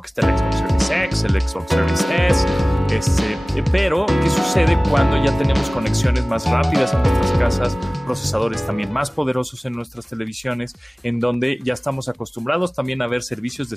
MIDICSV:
0, 0, Header, 1, 4, 480
1, 0, Start_track
1, 0, Tempo, 594059
1, 178, Time_signature, 4, 2, 24, 8
1, 9833, End_track
2, 0, Start_track
2, 0, Title_t, "Grand piano"
2, 0, Program_c, 0, 0
2, 177, Note_on_c, 0, 54, 78
2, 182, Note_on_c, 0, 61, 73
2, 184, Note_on_c, 0, 64, 74
2, 189, Note_on_c, 0, 69, 90
2, 341, Control_c, 0, 64, 127
2, 873, Note_off_c, 0, 54, 0
2, 876, Note_off_c, 0, 61, 0
2, 876, Note_off_c, 0, 64, 0
2, 879, Note_off_c, 0, 69, 0
2, 1374, Note_on_c, 0, 54, 81
2, 1377, Note_on_c, 0, 61, 78
2, 1381, Note_on_c, 0, 64, 72
2, 1383, Note_on_c, 0, 71, 93
2, 1840, Note_off_c, 0, 54, 0
2, 1847, Note_off_c, 0, 61, 0
2, 1852, Note_on_c, 0, 54, 86
2, 1855, Note_on_c, 0, 59, 81
2, 1859, Note_off_c, 0, 64, 0
2, 1859, Note_on_c, 0, 61, 86
2, 1860, Note_off_c, 0, 71, 0
2, 1861, Note_on_c, 0, 69, 93
2, 1869, Control_c, 0, 64, 0
2, 2029, Control_c, 0, 64, 127
2, 2633, Note_off_c, 0, 54, 0
2, 2634, Note_off_c, 0, 59, 0
2, 2636, Note_off_c, 0, 61, 0
2, 2637, Note_off_c, 0, 69, 0
2, 3294, Note_on_c, 0, 54, 84
2, 3297, Note_on_c, 0, 59, 79
2, 3300, Note_on_c, 0, 61, 76
2, 3300, Note_on_c, 0, 76, 76
2, 3303, Note_on_c, 0, 64, 95
2, 3522, Note_off_c, 0, 76, 0
2, 3540, Note_on_c, 0, 78, 72
2, 3762, Note_off_c, 0, 78, 0
2, 3775, Note_on_c, 0, 81, 74
2, 3821, Note_off_c, 0, 54, 0
2, 3822, Note_off_c, 0, 59, 0
2, 3824, Note_off_c, 0, 61, 0
2, 3825, Note_off_c, 0, 64, 0
2, 3999, Note_off_c, 0, 81, 0
2, 4014, Note_on_c, 0, 54, 80
2, 4017, Note_on_c, 0, 61, 76
2, 4022, Note_on_c, 0, 64, 77
2, 4024, Note_on_c, 0, 69, 92
2, 4028, Control_c, 0, 64, 0
2, 4151, Control_c, 0, 64, 127
2, 4711, Note_off_c, 0, 54, 0
2, 4713, Note_off_c, 0, 61, 0
2, 4716, Note_off_c, 0, 64, 0
2, 4717, Note_off_c, 0, 69, 0
2, 5218, Note_on_c, 0, 81, 63
2, 5224, Note_on_c, 0, 78, 58
2, 5350, Note_off_c, 0, 78, 0
2, 5355, Note_off_c, 0, 81, 0
2, 5362, Note_on_c, 0, 78, 66
2, 5453, Note_off_c, 0, 78, 0
2, 5460, Note_on_c, 0, 76, 70
2, 5465, Note_on_c, 0, 73, 59
2, 5592, Note_off_c, 0, 73, 0
2, 5596, Note_off_c, 0, 76, 0
2, 5604, Note_on_c, 0, 73, 59
2, 5606, Note_on_c, 0, 69, 49
2, 5693, Note_off_c, 0, 69, 0
2, 5695, Note_on_c, 0, 54, 89
2, 5698, Note_on_c, 0, 59, 85
2, 5701, Note_on_c, 0, 61, 81
2, 5705, Note_on_c, 0, 69, 94
2, 5709, Control_c, 0, 64, 0
2, 5829, Control_c, 0, 64, 127
2, 5831, Note_off_c, 0, 73, 0
2, 6474, Note_off_c, 0, 54, 0
2, 6476, Note_off_c, 0, 59, 0
2, 6477, Note_off_c, 0, 61, 0
2, 6479, Note_off_c, 0, 69, 0
2, 6892, Note_on_c, 0, 52, 74
2, 6895, Note_on_c, 0, 59, 76
2, 6898, Note_on_c, 0, 62, 75
2, 6902, Note_on_c, 0, 68, 85
2, 6907, Control_c, 0, 64, 0
2, 7057, Control_c, 0, 64, 127
2, 7096, Note_off_c, 0, 52, 0
2, 7098, Note_off_c, 0, 59, 0
2, 7100, Note_off_c, 0, 62, 0
2, 7102, Note_off_c, 0, 68, 0
2, 7134, Note_on_c, 0, 52, 84
2, 7137, Note_on_c, 0, 59, 80
2, 7138, Note_on_c, 0, 62, 72
2, 7142, Note_on_c, 0, 69, 73
2, 7195, Note_on_c, 0, 71, 89
2, 7203, Note_off_c, 0, 69, 0
2, 7660, Note_off_c, 0, 52, 0
2, 7662, Note_off_c, 0, 59, 0
2, 7663, Note_off_c, 0, 62, 0
2, 7691, Note_off_c, 0, 71, 0
2, 7869, Control_c, 0, 64, 0
2, 9833, End_track
3, 0, Start_track
3, 0, Title_t, "Analog synth bass"
3, 0, Program_c, 1, 38
3, 178, Note_on_c, 1, 33, 107
3, 499, Note_off_c, 1, 33, 0
3, 561, Note_on_c, 1, 30, 87
3, 641, Note_off_c, 1, 30, 0
3, 804, Note_on_c, 1, 33, 49
3, 842, Note_off_c, 1, 33, 0
3, 900, Note_on_c, 1, 33, 98
3, 1020, Note_off_c, 1, 33, 0
3, 1284, Note_on_c, 1, 40, 46
3, 1322, Note_off_c, 1, 40, 0
3, 1379, Note_on_c, 1, 40, 96
3, 1579, Note_off_c, 1, 40, 0
3, 1853, Note_on_c, 1, 31, 113
3, 1976, Note_off_c, 1, 31, 0
3, 2004, Note_on_c, 1, 30, 84
3, 2083, Note_off_c, 1, 30, 0
3, 2096, Note_on_c, 1, 31, 113
3, 2418, Note_off_c, 1, 31, 0
3, 2481, Note_on_c, 1, 30, 94
3, 2561, Note_off_c, 1, 30, 0
3, 2722, Note_on_c, 1, 31, 48
3, 2761, Note_off_c, 1, 31, 0
3, 2818, Note_on_c, 1, 31, 91
3, 2938, Note_off_c, 1, 31, 0
3, 3206, Note_on_c, 1, 38, 42
3, 3243, Note_off_c, 1, 38, 0
3, 3301, Note_on_c, 1, 38, 92
3, 3500, Note_off_c, 1, 38, 0
3, 3773, Note_on_c, 1, 30, 104
3, 3895, Note_off_c, 1, 30, 0
3, 3923, Note_on_c, 1, 31, 91
3, 4002, Note_off_c, 1, 31, 0
3, 4016, Note_on_c, 1, 33, 108
3, 4337, Note_off_c, 1, 33, 0
3, 4400, Note_on_c, 1, 30, 93
3, 4481, Note_off_c, 1, 30, 0
3, 4644, Note_on_c, 1, 33, 49
3, 4682, Note_off_c, 1, 33, 0
3, 4739, Note_on_c, 1, 33, 101
3, 4859, Note_off_c, 1, 33, 0
3, 5125, Note_on_c, 1, 40, 46
3, 5162, Note_off_c, 1, 40, 0
3, 5219, Note_on_c, 1, 40, 87
3, 5419, Note_off_c, 1, 40, 0
3, 5693, Note_on_c, 1, 31, 109
3, 5815, Note_off_c, 1, 31, 0
3, 5843, Note_on_c, 1, 30, 85
3, 5922, Note_off_c, 1, 30, 0
3, 5935, Note_on_c, 1, 31, 115
3, 6257, Note_off_c, 1, 31, 0
3, 6322, Note_on_c, 1, 30, 84
3, 6402, Note_off_c, 1, 30, 0
3, 6564, Note_on_c, 1, 31, 52
3, 6601, Note_off_c, 1, 31, 0
3, 6659, Note_on_c, 1, 31, 95
3, 6779, Note_off_c, 1, 31, 0
3, 6900, Note_on_c, 1, 28, 101
3, 7019, Note_off_c, 1, 28, 0
3, 7043, Note_on_c, 1, 35, 46
3, 7081, Note_off_c, 1, 35, 0
3, 7135, Note_on_c, 1, 35, 88
3, 7336, Note_off_c, 1, 35, 0
3, 7617, Note_on_c, 1, 32, 101
3, 7738, Note_off_c, 1, 32, 0
3, 7758, Note_on_c, 1, 30, 82
3, 7840, Note_off_c, 1, 30, 0
3, 9833, End_track
4, 0, Start_track
4, 0, Title_t, "Drums"
4, 176, Note_on_c, 9, 42, 70
4, 177, Note_on_c, 9, 36, 104
4, 257, Note_off_c, 9, 42, 0
4, 258, Note_off_c, 9, 36, 0
4, 420, Note_on_c, 9, 42, 73
4, 501, Note_off_c, 9, 42, 0
4, 561, Note_on_c, 9, 42, 53
4, 562, Note_on_c, 9, 36, 90
4, 641, Note_off_c, 9, 42, 0
4, 643, Note_off_c, 9, 36, 0
4, 656, Note_on_c, 9, 38, 116
4, 657, Note_on_c, 9, 39, 87
4, 658, Note_on_c, 9, 42, 73
4, 736, Note_off_c, 9, 38, 0
4, 738, Note_off_c, 9, 39, 0
4, 739, Note_off_c, 9, 42, 0
4, 900, Note_on_c, 9, 42, 63
4, 981, Note_off_c, 9, 42, 0
4, 1042, Note_on_c, 9, 42, 53
4, 1043, Note_on_c, 9, 36, 100
4, 1123, Note_off_c, 9, 36, 0
4, 1123, Note_off_c, 9, 42, 0
4, 1133, Note_on_c, 9, 42, 77
4, 1213, Note_off_c, 9, 42, 0
4, 1377, Note_on_c, 9, 42, 73
4, 1458, Note_off_c, 9, 42, 0
4, 1522, Note_on_c, 9, 42, 55
4, 1603, Note_off_c, 9, 42, 0
4, 1617, Note_on_c, 9, 38, 94
4, 1619, Note_on_c, 9, 39, 73
4, 1621, Note_on_c, 9, 42, 76
4, 1698, Note_off_c, 9, 38, 0
4, 1700, Note_off_c, 9, 39, 0
4, 1702, Note_off_c, 9, 42, 0
4, 1761, Note_on_c, 9, 36, 88
4, 1842, Note_off_c, 9, 36, 0
4, 1854, Note_on_c, 9, 36, 90
4, 1857, Note_on_c, 9, 42, 75
4, 1935, Note_off_c, 9, 36, 0
4, 1938, Note_off_c, 9, 42, 0
4, 1999, Note_on_c, 9, 42, 54
4, 2001, Note_on_c, 9, 38, 61
4, 2080, Note_off_c, 9, 42, 0
4, 2082, Note_off_c, 9, 38, 0
4, 2096, Note_on_c, 9, 36, 98
4, 2096, Note_on_c, 9, 42, 69
4, 2177, Note_off_c, 9, 36, 0
4, 2177, Note_off_c, 9, 42, 0
4, 2335, Note_on_c, 9, 42, 74
4, 2416, Note_off_c, 9, 42, 0
4, 2477, Note_on_c, 9, 42, 50
4, 2480, Note_on_c, 9, 36, 84
4, 2558, Note_off_c, 9, 42, 0
4, 2561, Note_off_c, 9, 36, 0
4, 2572, Note_on_c, 9, 38, 107
4, 2574, Note_on_c, 9, 39, 91
4, 2575, Note_on_c, 9, 42, 76
4, 2653, Note_off_c, 9, 38, 0
4, 2655, Note_off_c, 9, 39, 0
4, 2656, Note_off_c, 9, 42, 0
4, 2817, Note_on_c, 9, 42, 65
4, 2898, Note_off_c, 9, 42, 0
4, 2961, Note_on_c, 9, 36, 95
4, 2961, Note_on_c, 9, 42, 53
4, 3042, Note_off_c, 9, 36, 0
4, 3042, Note_off_c, 9, 42, 0
4, 3055, Note_on_c, 9, 42, 73
4, 3136, Note_off_c, 9, 42, 0
4, 3298, Note_on_c, 9, 42, 72
4, 3378, Note_off_c, 9, 42, 0
4, 3440, Note_on_c, 9, 42, 54
4, 3521, Note_off_c, 9, 42, 0
4, 3533, Note_on_c, 9, 38, 99
4, 3535, Note_on_c, 9, 39, 75
4, 3537, Note_on_c, 9, 42, 77
4, 3614, Note_off_c, 9, 38, 0
4, 3616, Note_off_c, 9, 39, 0
4, 3618, Note_off_c, 9, 42, 0
4, 3679, Note_on_c, 9, 36, 89
4, 3760, Note_off_c, 9, 36, 0
4, 3773, Note_on_c, 9, 36, 100
4, 3774, Note_on_c, 9, 42, 78
4, 3854, Note_off_c, 9, 36, 0
4, 3855, Note_off_c, 9, 42, 0
4, 3917, Note_on_c, 9, 42, 53
4, 3918, Note_on_c, 9, 38, 64
4, 3997, Note_off_c, 9, 42, 0
4, 3999, Note_off_c, 9, 38, 0
4, 4014, Note_on_c, 9, 42, 67
4, 4015, Note_on_c, 9, 36, 103
4, 4095, Note_off_c, 9, 42, 0
4, 4096, Note_off_c, 9, 36, 0
4, 4259, Note_on_c, 9, 42, 75
4, 4340, Note_off_c, 9, 42, 0
4, 4400, Note_on_c, 9, 36, 90
4, 4400, Note_on_c, 9, 42, 51
4, 4480, Note_off_c, 9, 42, 0
4, 4481, Note_off_c, 9, 36, 0
4, 4494, Note_on_c, 9, 38, 115
4, 4496, Note_on_c, 9, 39, 88
4, 4497, Note_on_c, 9, 42, 67
4, 4575, Note_off_c, 9, 38, 0
4, 4577, Note_off_c, 9, 39, 0
4, 4577, Note_off_c, 9, 42, 0
4, 4739, Note_on_c, 9, 42, 61
4, 4820, Note_off_c, 9, 42, 0
4, 4881, Note_on_c, 9, 36, 96
4, 4881, Note_on_c, 9, 42, 51
4, 4962, Note_off_c, 9, 36, 0
4, 4962, Note_off_c, 9, 42, 0
4, 4975, Note_on_c, 9, 42, 81
4, 5056, Note_off_c, 9, 42, 0
4, 5220, Note_on_c, 9, 42, 78
4, 5300, Note_off_c, 9, 42, 0
4, 5361, Note_on_c, 9, 42, 56
4, 5442, Note_off_c, 9, 42, 0
4, 5457, Note_on_c, 9, 38, 96
4, 5459, Note_on_c, 9, 39, 71
4, 5461, Note_on_c, 9, 42, 79
4, 5538, Note_off_c, 9, 38, 0
4, 5540, Note_off_c, 9, 39, 0
4, 5541, Note_off_c, 9, 42, 0
4, 5600, Note_on_c, 9, 36, 85
4, 5681, Note_off_c, 9, 36, 0
4, 5693, Note_on_c, 9, 36, 96
4, 5696, Note_on_c, 9, 42, 78
4, 5774, Note_off_c, 9, 36, 0
4, 5776, Note_off_c, 9, 42, 0
4, 5841, Note_on_c, 9, 42, 51
4, 5842, Note_on_c, 9, 38, 61
4, 5921, Note_off_c, 9, 42, 0
4, 5923, Note_off_c, 9, 38, 0
4, 5936, Note_on_c, 9, 36, 102
4, 5938, Note_on_c, 9, 42, 64
4, 5938, Note_on_c, 9, 48, 52
4, 6017, Note_off_c, 9, 36, 0
4, 6019, Note_off_c, 9, 42, 0
4, 6019, Note_off_c, 9, 48, 0
4, 6084, Note_on_c, 9, 48, 50
4, 6165, Note_off_c, 9, 48, 0
4, 6178, Note_on_c, 9, 48, 59
4, 6179, Note_on_c, 9, 42, 72
4, 6259, Note_off_c, 9, 48, 0
4, 6260, Note_off_c, 9, 42, 0
4, 6323, Note_on_c, 9, 42, 52
4, 6324, Note_on_c, 9, 48, 53
4, 6404, Note_off_c, 9, 42, 0
4, 6405, Note_off_c, 9, 48, 0
4, 6420, Note_on_c, 9, 47, 65
4, 6422, Note_on_c, 9, 42, 72
4, 6501, Note_off_c, 9, 47, 0
4, 6502, Note_off_c, 9, 42, 0
4, 6566, Note_on_c, 9, 47, 59
4, 6647, Note_off_c, 9, 47, 0
4, 6659, Note_on_c, 9, 47, 71
4, 6662, Note_on_c, 9, 42, 68
4, 6740, Note_off_c, 9, 47, 0
4, 6743, Note_off_c, 9, 42, 0
4, 6804, Note_on_c, 9, 47, 65
4, 6805, Note_on_c, 9, 42, 53
4, 6885, Note_off_c, 9, 47, 0
4, 6886, Note_off_c, 9, 42, 0
4, 6897, Note_on_c, 9, 42, 75
4, 6898, Note_on_c, 9, 45, 82
4, 6978, Note_off_c, 9, 42, 0
4, 6979, Note_off_c, 9, 45, 0
4, 7041, Note_on_c, 9, 45, 71
4, 7122, Note_off_c, 9, 45, 0
4, 7137, Note_on_c, 9, 45, 87
4, 7138, Note_on_c, 9, 42, 72
4, 7218, Note_off_c, 9, 45, 0
4, 7219, Note_off_c, 9, 42, 0
4, 7282, Note_on_c, 9, 45, 81
4, 7283, Note_on_c, 9, 42, 49
4, 7363, Note_off_c, 9, 42, 0
4, 7363, Note_off_c, 9, 45, 0
4, 7379, Note_on_c, 9, 43, 87
4, 7381, Note_on_c, 9, 42, 78
4, 7460, Note_off_c, 9, 43, 0
4, 7462, Note_off_c, 9, 42, 0
4, 7522, Note_on_c, 9, 43, 81
4, 7603, Note_off_c, 9, 43, 0
4, 7619, Note_on_c, 9, 43, 89
4, 7620, Note_on_c, 9, 42, 80
4, 7700, Note_off_c, 9, 42, 0
4, 7700, Note_off_c, 9, 43, 0
4, 7760, Note_on_c, 9, 42, 53
4, 7762, Note_on_c, 9, 43, 79
4, 7841, Note_off_c, 9, 42, 0
4, 7842, Note_off_c, 9, 43, 0
4, 9833, End_track
0, 0, End_of_file